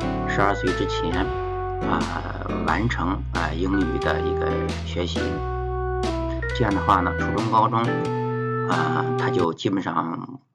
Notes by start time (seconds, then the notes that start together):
0.00 A1 D3 F#3 C4 E4 F#4, ride
0.48 B4
0.67 A4, snare, hi-hat pedal, ride
1.12 F#4, kick, ride
1.34 F#1
1.81 E3 A3 C#4
2.01 snare, hi-hat pedal, ride
2.49 F#3 A3 D#4
2.68 B1, ride
3.35 snare, hi-hat pedal, ride
3.74 F#4
3.81 G4, ride
4.02 E2, ride
4.50 E3 B3 D4 G4
4.69 snare, hi-hat pedal, ride
5.16 E3 B3 D4, snare, ride
5.21 F#4
5.37 B1
6.03 E4, snare, hi-hat pedal, ride
6.43 A#4
6.49 B4, ride
6.71 E2, ride
7.19 E3 B3 D4 G4
7.37 B2, snare, hi-hat pedal, ride
7.84 E3 B3 D4 G4 A4, ride
8.05 B2, ride
8.72 snare, hi-hat pedal, ride
8.76 G4
9.18 ride
9.23 G4
9.39 A2, ride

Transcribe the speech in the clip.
十二岁之前啊完成啊英语的一个学习，这样的话呢，初中、高中啊他就基本上